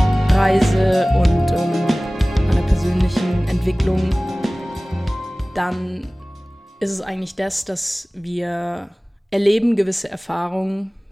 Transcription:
Already playing: G#1 C#3 F#3 G#3 A#3 C#4 F#4 A#4 F#5
0.13 muted triangle
0.29 kick, closed hi-hat, triangle
0.45 muted triangle
0.60 G#1 G#4 A#4 F5, snare, closed hi-hat, muted triangle
0.77 muted triangle
0.92 F5, closed hi-hat, triangle
1.09 C2, muted triangle
1.24 F1 F3 G#3 C#4 D#4 F4 G#4 C5 C#5 G#5, kick, closed hi-hat, muted triangle
1.40 muted triangle
1.56 closed hi-hat, triangle
1.72 G#3 D#4 F4 C5, closed hi-hat, muted triangle
1.87 G#4 C5 F5, snare, closed hi-hat, muted triangle
2.04 muted triangle
2.19 muted fingered electric bass stroke, kick, closed hi-hat, triangle
2.35 F#1 G#3 D#4 F4 C5, kick, muted triangle
2.52 kick, closed hi-hat, muted triangle
2.67 closed hi-hat, muted triangle
2.83 closed hi-hat, triangle
2.99 kick, muted triangle
3.15 G#4 C5 F5, snare, closed hi-hat, muted triangle
3.31 G#1, muted triangle
3.47 A#1, closed hi-hat, triangle
3.63 muted triangle
3.78 D#2 C#3 G3 C4 C#4 D#4 F4 C5 G5, kick, closed hi-hat, muted triangle
3.95 snare, muted triangle
4.11 G#5, kick, closed hi-hat, triangle
4.26 G3 C4 C#4 F4, closed hi-hat, muted triangle
4.43 C#4 G4 C5 A#5, snare, closed hi-hat, muted triangle
4.59 muted triangle
4.75 muted fingered electric bass stroke, closed hi-hat, triangle
4.91 F2 G3 C4 C#4 F4, muted triangle
5.07 C6, kick, closed hi-hat, muted triangle
5.24 closed hi-hat, muted triangle
5.39 kick, closed hi-hat, triangle
5.56 muted triangle
5.70 F2 C#4 G4 C5, snare, closed hi-hat, muted triangle
5.87 muted triangle
6.02 C#2 C#3 G#3 C4 C#4 D#4 F4 F5, kick, closed hi-hat, triangle
6.20 C#6, muted triangle
6.35 closed hi-hat, muted triangle
6.50 muted triangle
6.67 closed hi-hat, triangle
6.82 G#3 C4 D#4 F4, muted triangle
6.98 F4 G#4 C5, snare, closed hi-hat, muted triangle
7.15 muted triangle
7.31 muted fingered electric bass stroke, closed hi-hat, triangle
7.46 D#2 G#3 C4 D#4 G#4, kick, muted triangle
7.63 kick, closed hi-hat, muted triangle
7.79 muted triangle
7.95 F5, closed hi-hat, triangle
8.11 kick, muted triangle
8.26 F4 G#4 C5 G#5, snare, muted triangle
8.42 F2 A#5, high tom, muted triangle
8.58 G#1, mid tom, triangle
8.74 floor tom, muted triangle

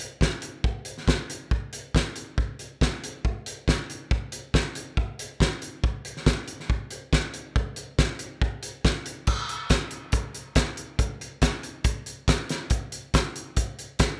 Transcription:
0.21 kick, snare
0.42 closed hi-hat
0.64 kick
0.85 closed hi-hat
0.98 snare
1.08 kick, snare
1.30 closed hi-hat
1.51 kick
1.73 closed hi-hat
1.95 kick, snare
2.16 closed hi-hat
2.38 kick
2.59 closed hi-hat
2.81 kick, snare
3.04 closed hi-hat
3.25 kick
3.46 closed hi-hat
3.68 kick, snare
3.90 closed hi-hat
4.11 kick
4.32 closed hi-hat
4.54 kick, snare
4.75 closed hi-hat
4.97 kick
5.19 closed hi-hat
5.40 kick, snare
5.62 closed hi-hat
5.84 kick
6.05 closed hi-hat
6.17 snare
6.26 kick, snare
6.48 closed hi-hat
6.60 snare
6.70 kick
6.91 closed hi-hat
7.13 kick, snare
7.34 closed hi-hat
7.56 kick
7.76 closed hi-hat
7.99 kick, snare
8.19 closed hi-hat
8.42 kick
8.63 closed hi-hat
8.85 kick, snare
9.06 closed hi-hat
9.27 kick, crash
9.49 closed hi-hat
9.70 kick, snare, closed hi-hat
9.91 closed hi-hat
10.12 kick, closed hi-hat
10.34 closed hi-hat
10.55 kick, snare, closed hi-hat
10.77 closed hi-hat
10.99 kick, closed hi-hat
11.21 closed hi-hat
11.42 kick, snare, closed hi-hat
11.63 closed hi-hat
11.84 kick, closed hi-hat
12.06 closed hi-hat
12.28 kick, snare, closed hi-hat
12.49 snare, closed hi-hat
12.70 kick, closed hi-hat
12.92 closed hi-hat
13.14 kick, snare, closed hi-hat
13.36 closed hi-hat
13.57 kick, closed hi-hat
13.79 closed hi-hat
13.99 kick, snare, closed hi-hat

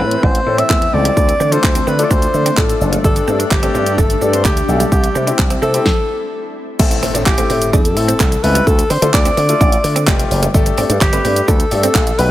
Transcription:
Already playing: E3 A3 C4 E4 A4 B4
0.00 A2
0.11 closed hi-hat
0.23 A1 D4 C5, kick
0.35 closed hi-hat
0.46 A2 C4 E4 A4, muted clean electric guitar stroke
0.58 C4 E5, closed hi-hat
0.70 E2 A3, kick, clap
0.82 muted clean electric guitar stroke, closed hi-hat
0.93 C#2 C4 E4 A4 D5
1.05 G3, closed hi-hat
1.16 D2 F3 D4, kick, shaker
1.29 muted clean electric guitar stroke, closed hi-hat, shaker
1.40 D3 C4, shaker
1.52 D4 F4 A4 C5, closed hi-hat, shaker
1.64 D2, muted clean electric guitar stroke, kick, clap, shaker
1.75 C4, closed hi-hat, shaker
1.87 D3 C4 B4, shaker
1.99 D4 F4 A4, closed hi-hat, shaker
2.04 D5
2.11 D2 D4 C5, kick, shaker
2.22 closed hi-hat, shaker
2.34 D3, muted clean electric guitar stroke, shaker
2.46 C4, closed hi-hat, shaker
2.57 A2 A3 D4 F4 A4, kick, clap, shaker
2.69 muted clean electric guitar stroke, closed hi-hat, shaker
2.81 F#1, shaker
2.93 G3, closed hi-hat, shaker
3.04 G1 G3 D4 G4 A4, kick, shaker
3.16 muted clean electric guitar stroke, closed hi-hat, shaker
3.28 G2 C4, shaker
3.39 D4, closed hi-hat, shaker
3.51 G1 G4, muted clean electric guitar stroke, kick, clap, shaker
3.63 C4 D4 G4 A4, closed hi-hat, shaker
3.75 G2 C4, shaker
3.86 closed hi-hat, shaker
3.98 G1 D4 A4, kick, shaker
4.10 closed hi-hat, shaker
4.21 G2 D4 G4 A4, muted clean electric guitar stroke, shaker
4.33 C4 C5, closed hi-hat, shaker
4.45 D2 A3 G4, kick, clap, shaker
4.57 muted clean electric guitar stroke, closed hi-hat, shaker
4.68 B1 D4 G4 A4, shaker
4.80 G3, closed hi-hat, shaker
4.92 C2 G4, kick, shaker
5.04 muted clean electric guitar stroke, closed hi-hat, shaker
5.15 C3 C4, shaker
5.27 C4 D4 E4 G4, closed hi-hat, shaker
5.39 C2, muted clean electric guitar stroke, kick, clap, shaker
5.50 C4, closed hi-hat, shaker
5.62 C3 C4 A4, shaker
5.74 C4 E4 G4, closed hi-hat, shaker
5.86 kick, snare
6.79 A1 A3 C4 E4 A4, kick, crash, impact, shaker
6.91 muted clean electric guitar stroke, closed hi-hat, shaker
7.03 A2 C4, open hi-hat, shaker
7.14 A2 D4, closed hi-hat, shaker
7.26 A1 G4, muted clean electric guitar stroke, kick, clap, shaker
7.38 A3 C4 E4 A4, closed hi-hat, shaker
7.50 A2 C4, open hi-hat, shaker
7.62 closed hi-hat, shaker
7.73 E2 D4 A4, kick, shaker
7.85 closed hi-hat, shaker
7.96 A2 A3 C4 E4 A4, muted clean electric guitar stroke, open hi-hat, shaker
8.08 C4, closed hi-hat, shaker
8.20 C2 A3, kick, clap, shaker
8.32 muted clean electric guitar stroke, closed hi-hat, shaker
8.43 C#2 A3 C4 E4 A4 B4, open hi-hat, shaker
8.55 G3, closed hi-hat, shaker
8.67 D2 A4, kick, shaker
8.79 muted clean electric guitar stroke, closed hi-hat, shaker
8.90 D3 C4 C5, open hi-hat, shaker
9.02 D3 A3 D4 F4 A4, closed hi-hat, shaker
9.13 D2 D5, muted clean electric guitar stroke, kick, clap, shaker
9.25 C4, closed hi-hat, shaker
9.37 D3 C4, open hi-hat, shaker
9.49 A3 D4 F4 A4, closed hi-hat, shaker
9.61 A1 D4, kick, shaker
9.72 closed hi-hat, shaker
9.84 D3, muted clean electric guitar stroke, open hi-hat, shaker
9.96 C4, closed hi-hat, shaker
10.07 F1 A3 D4 F4 G4, kick, clap, shaker
10.19 muted clean electric guitar stroke, closed hi-hat, shaker
10.31 F#1, open hi-hat, shaker
10.43 G3, closed hi-hat, shaker
10.54 G1 A3 D4 G4 A4, kick, shaker
10.66 muted clean electric guitar stroke, closed hi-hat, shaker
10.78 G2 C4, open hi-hat, shaker
10.89 G2 D4, closed hi-hat, shaker
11.01 G1 G4, muted clean electric guitar stroke, kick, clap, shaker
11.13 A3 C4 D4 G4 B4, closed hi-hat, shaker
11.25 G2 C4, open hi-hat, shaker
11.36 closed hi-hat, shaker
11.48 D2 D4 A4, kick, shaker
11.60 closed hi-hat, shaker
11.71 G2 A3 D4 G4 A4, muted clean electric guitar stroke, open hi-hat, shaker
11.83 C4, closed hi-hat, shaker
11.95 A#1 A3, kick, clap, shaker
12.07 muted clean electric guitar stroke, closed hi-hat, shaker
12.18 B1 A3 D4 G4 B4, open hi-hat, shaker

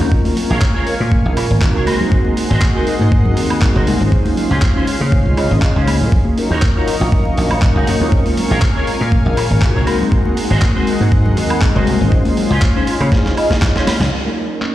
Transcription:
Already playing: D#4 F#4 A#4 C#5 D#5 C#6
0.00 D#2 G#3 C4 C#4 F4 A#4
0.12 F5 G#5 C#6, kick
0.25 open hi-hat, high conga
0.36 G#3 C4 C#4 F4 A#4, open hi-hat, low conga
0.49 A#1 G#4 A#4 C#5
0.62 kick, clap, high conga
0.74 G#3 C4 C#4 F4 G#4 A#4 C#5
0.87 muted slap bass stroke, open hi-hat
1.00 A#2, high conga
1.11 G#3 C#4 F4 A#4, muted clean electric guitar stroke, kick
1.26 A#1
1.36 A#2, muted clean electric guitar stroke, open hi-hat, high woodblock
1.49 G#1, muted clean electric guitar stroke, high conga
1.62 A#2 G#3 C4 D#4 F#4 A#4, kick, clap
1.74 C#2 G#4 A#4 C#5
1.86 F#4 G#4 C5 D#5 F#5 C6, open hi-hat, high conga, high woodblock
2.00 G#3 C4 D#4 F#4 A#4, low conga
2.12 kick
2.25 high conga
2.37 G#3 C4 D#4 F#4 A#4, open hi-hat
2.49 G#1 F#4 G#4 C5
2.62 kick, clap, high conga
2.74 G#3 C4 D#4 F#4 G#4 A#4 C5
2.87 muted slap bass stroke, open hi-hat
2.99 G#2, high conga
3.11 G#3 C4 D#4 F#4 A#4, muted clean electric guitar stroke, kick
3.25 low conga
3.36 D#2, muted clean electric guitar stroke, open hi-hat
3.49 muted clean electric guitar stroke, high conga, high woodblock
3.62 G#3 C4 D#4 F#4 A#4, kick, clap
3.74 F#1 F#4 G#4 C5
3.87 C2, open hi-hat, high conga
4.00 G#1 G#3 C#4 D#4 F4 C5
4.12 C#4 F5 C6, kick
4.26 open hi-hat, high conga
4.36 G#3 C#4 D#4 F4 C5, open hi-hat, low conga
4.49 C#2 C#4 F4 C5
4.62 kick, clap, high conga
4.75 G#3 C#4 D#4 F4 C5
4.87 muted slap bass stroke, open hi-hat
5.00 C#3, high conga
5.11 G#3 C#4 D#4 F4 C5, muted clean electric guitar stroke, kick
5.25 C#2
5.36 C#3 G#3 C#4 D#4 F4 D#5, muted clean electric guitar stroke, open hi-hat, high woodblock
5.50 G#1, muted clean electric guitar stroke, high conga
5.62 kick, clap
5.74 C#2 G#3 C#4 D#4 F4 C5 C#5
5.87 open hi-hat, high conga, high woodblock
6.01 A#2, low conga
6.12 A#4 D#5 C#6, kick
6.25 high conga
6.37 F#3 C#4 D#4 F4 A#4, open hi-hat
6.50 D#2 D#4 F#4 C#5
6.62 kick, clap, high conga
6.75 F#3 C#4 D#4 F4 F#4 A#4 C#5
6.87 muted slap bass stroke, open hi-hat
7.00 A#1, high conga
7.12 F#3 C#4 D#4 A#4 F5, muted clean electric guitar stroke, kick
7.25 low conga
7.37 A#1, muted clean electric guitar stroke, open hi-hat
7.50 muted clean electric guitar stroke, high conga, high woodblock
7.62 F#3 C#4 D#4 A#4 F5, kick, clap
7.75 C#2 D#4 F#4 G#4
7.87 F#2, open hi-hat, high conga
8.00 D#2 G#3 C4 C#4 F4 A#4
8.12 A#4 F5 G#5, kick
8.26 open hi-hat, high conga
8.37 G#3 C4 C#4 F4 A#4, open hi-hat, low conga
8.49 A#1 G#4 A#4 C#5
8.62 kick, clap, high conga
8.75 G#3 C4 C#4 F4 G#4 A#4 C#5
8.87 muted slap bass stroke, open hi-hat
9.01 A#2, high conga
9.11 G#3 C#4 F4 A#4, muted clean electric guitar stroke, kick
9.26 A#1
9.36 A#2, muted clean electric guitar stroke, open hi-hat, high woodblock
9.49 G#1, muted clean electric guitar stroke, high conga
9.62 A#2 G#3 C4 D#4 F#4 A#4, kick, clap
9.74 C#2 G#4 A#4 C#5
9.86 F#4 G#4 C5 D#5 F#5 C6, open hi-hat, high conga, high woodblock
10.00 G#3 C4 D#4 F#4 A#4, low conga
10.12 kick
10.25 high conga
10.36 G#3 C4 D#4 F#4 A#4, open hi-hat
10.49 G#1 F#4 G#4 C5
10.62 kick, clap, high conga
10.74 G#3 C4 D#4 F#4 G#4 A#4 C5
10.87 muted slap bass stroke, open hi-hat
11.00 G#2, high conga
11.11 G#3 C4 D#4 F#4 A#4, muted clean electric guitar stroke, kick
11.26 low conga
11.36 D#2, muted clean electric guitar stroke, open hi-hat
11.49 muted clean electric guitar stroke, high conga, high woodblock
11.61 G#3 C4 D#4 F#4 A#4, kick, clap
11.74 F#1 F#4 G#4 C5
11.87 C2, open hi-hat, high conga
12.00 G#1 G#3 C#4 D#4 F4 C5
12.12 C#4 F5, kick
12.25 open hi-hat, high conga
12.37 G#3 C#4 D#4 F4 C5, open hi-hat, low conga
12.49 C#2 C#4 F4 C5
12.62 kick, clap, high conga
12.74 G#3 C#4 D#4 F4 C5
12.87 muted slap bass stroke, open hi-hat
13.00 C#3, high conga, high woodblock
13.11 G#3 C#4 D#4 F4 C5, muted clean electric guitar stroke, kick, snare
13.26 snare
13.36 G#3 C#4 D#4 F4 D#5, muted clean electric guitar stroke, open hi-hat, high woodblock
13.50 muted clean electric guitar stroke, kick, snare, high conga
13.62 kick, snare, clap
13.74 G#3 C#4 D#4 F4 C5 C#5, snare
13.87 muted slap bass stroke, snare, open hi-hat, high conga, high woodblock
14.00 C#2, snare, low conga
14.11 F#3 C#4 D#4 F4 A#4 C#6
14.25 high conga
14.61 clap, high conga

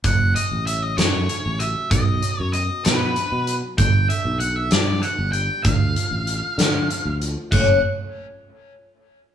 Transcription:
0.04 F#1 F#2 F#5, kick, closed hi-hat
0.35 C#3 D#5, closed hi-hat
0.52 A1
0.67 C#3 E5, closed hi-hat
0.82 D#5
0.97 F#2 A3 C#5, snare, closed hi-hat
1.29 C#3, closed hi-hat
1.46 A1
1.59 F#3 E5, closed hi-hat
1.90 B1 B2 D#5, kick, closed hi-hat
2.22 F#3, closed hi-hat
2.40 F#2 C#5
2.53 B2 D#5, closed hi-hat
2.83 B2 B3 B4, snare, closed hi-hat
3.15 B2, closed hi-hat
3.32 B2
3.46 F#3, closed hi-hat
3.78 G1 G2 G5, kick, closed hi-hat
4.09 D3 E5, closed hi-hat
4.25 B1
4.40 D3 F#5, closed hi-hat
4.56 E5
4.71 G2 B3 D5, snare, closed hi-hat
5.02 D3 F#5, closed hi-hat
5.19 G1
5.32 G3 G5, closed hi-hat
5.64 D2 D3 F5, kick, closed hi-hat
5.96 F3, closed hi-hat
6.11 A1
6.27 D3, closed hi-hat
6.58 D3 A3, snare, closed hi-hat
6.90 D3, closed hi-hat
7.05 D2
7.22 F3, closed hi-hat
7.51 F#1 F#2 C#3 F#3 A3 C#4 F#5, kick, crash

